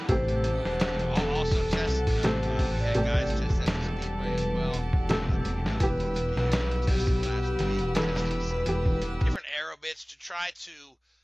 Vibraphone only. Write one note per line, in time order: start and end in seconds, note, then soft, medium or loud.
0.10 0.59 C5 loud
0.66 1.12 C5 medium
1.18 1.66 A4 medium
1.73 2.19 A4 medium
2.25 2.74 C5 medium
2.80 3.27 D5 medium
4.24 4.70 B4 medium
5.82 6.31 B4 loud
6.37 6.84 B4 medium
6.89 7.38 G4 medium
7.44 7.91 G4 medium
7.96 8.45 B4 medium
8.51 8.98 B4 loud